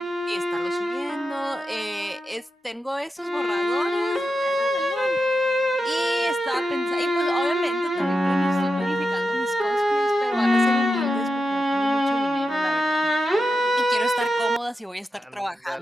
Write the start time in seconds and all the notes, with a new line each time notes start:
0.02 F4
1.09 D#4
3.21 F4
4.15 C#5
4.99 C5
5.78 A#4
6.54 F4
7.99 F#3 C#4
8.83 A#4
9.60 G#4
10.34 A#3 F#4
11.04 C#4
12.51 D#4
13.38 B4
14.21 A#4